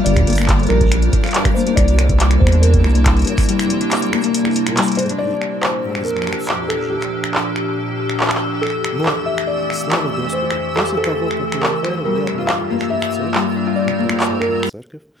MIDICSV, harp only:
0, 0, Header, 1, 2, 480
1, 0, Start_track
1, 0, Tempo, 428571
1, 66, Time_signature, 4, 2, 24, 8
1, 16458, End_track
2, 0, Start_track
2, 0, Title_t, "Harp"
2, 0, Program_c, 0, 46
2, 0, Note_on_c, 0, 55, 79
2, 0, Note_on_c, 0, 58, 97
2, 0, Note_on_c, 0, 60, 73
2, 0, Note_on_c, 0, 62, 76
2, 0, Note_on_c, 0, 65, 97
2, 172, Note_off_c, 0, 55, 0
2, 185, Note_on_c, 0, 55, 71
2, 301, Note_off_c, 0, 58, 0
2, 306, Note_off_c, 0, 60, 0
2, 306, Note_on_c, 0, 58, 99
2, 421, Note_off_c, 0, 58, 0
2, 426, Note_on_c, 0, 58, 96
2, 1012, Note_off_c, 0, 55, 0
2, 1026, Note_on_c, 0, 55, 81
2, 1261, Note_off_c, 0, 62, 0
2, 1266, Note_on_c, 0, 62, 73
2, 1381, Note_off_c, 0, 65, 0
2, 1386, Note_on_c, 0, 65, 97
2, 1612, Note_off_c, 0, 55, 0
2, 1626, Note_on_c, 0, 55, 73
2, 1742, Note_off_c, 0, 58, 0
2, 1746, Note_on_c, 0, 58, 100
2, 1861, Note_off_c, 0, 58, 0
2, 1866, Note_on_c, 0, 58, 100
2, 2042, Note_off_c, 0, 55, 0
2, 2466, Note_on_c, 0, 55, 78
2, 2705, Note_on_c, 0, 60, 74
2, 2821, Note_off_c, 0, 62, 0
2, 2825, Note_on_c, 0, 62, 99
2, 3052, Note_off_c, 0, 55, 0
2, 3066, Note_on_c, 0, 55, 76
2, 3181, Note_off_c, 0, 58, 0
2, 3185, Note_on_c, 0, 58, 98
2, 3301, Note_off_c, 0, 58, 0
2, 3306, Note_on_c, 0, 58, 95
2, 3892, Note_off_c, 0, 55, 0
2, 3906, Note_on_c, 0, 55, 81
2, 4141, Note_off_c, 0, 60, 0
2, 4146, Note_on_c, 0, 60, 77
2, 4211, Note_off_c, 0, 65, 0
2, 4261, Note_off_c, 0, 62, 0
2, 4265, Note_on_c, 0, 62, 102
2, 4492, Note_off_c, 0, 55, 0
2, 4505, Note_on_c, 0, 55, 76
2, 4621, Note_off_c, 0, 58, 0
2, 4625, Note_on_c, 0, 58, 102
2, 4741, Note_off_c, 0, 58, 0
2, 4745, Note_on_c, 0, 58, 102
2, 5332, Note_off_c, 0, 55, 0
2, 5345, Note_on_c, 0, 55, 81
2, 5581, Note_off_c, 0, 60, 0
2, 5585, Note_on_c, 0, 60, 77
2, 5701, Note_off_c, 0, 62, 0
2, 5705, Note_on_c, 0, 62, 99
2, 5882, Note_off_c, 0, 55, 0
2, 8346, Note_off_c, 0, 58, 0
2, 8840, Note_off_c, 0, 62, 0
2, 8945, Note_off_c, 0, 60, 0
2, 13505, Note_on_c, 0, 55, 75
2, 13745, Note_on_c, 0, 62, 69
2, 13865, Note_on_c, 0, 65, 87
2, 14092, Note_off_c, 0, 55, 0
2, 14105, Note_on_c, 0, 55, 69
2, 14225, Note_on_c, 0, 58, 90
2, 14341, Note_off_c, 0, 58, 0
2, 14346, Note_on_c, 0, 58, 90
2, 14932, Note_off_c, 0, 55, 0
2, 14946, Note_on_c, 0, 55, 76
2, 15181, Note_off_c, 0, 62, 0
2, 15186, Note_on_c, 0, 62, 72
2, 15301, Note_off_c, 0, 65, 0
2, 15306, Note_on_c, 0, 65, 94
2, 15532, Note_off_c, 0, 55, 0
2, 15546, Note_on_c, 0, 55, 68
2, 15662, Note_off_c, 0, 58, 0
2, 15667, Note_on_c, 0, 58, 91
2, 15782, Note_off_c, 0, 58, 0
2, 15786, Note_on_c, 0, 58, 93
2, 16373, Note_off_c, 0, 55, 0
2, 16386, Note_on_c, 0, 55, 75
2, 16458, Note_off_c, 0, 55, 0
2, 16458, Note_off_c, 0, 58, 0
2, 16458, Note_off_c, 0, 62, 0
2, 16458, Note_off_c, 0, 65, 0
2, 16458, End_track
0, 0, End_of_file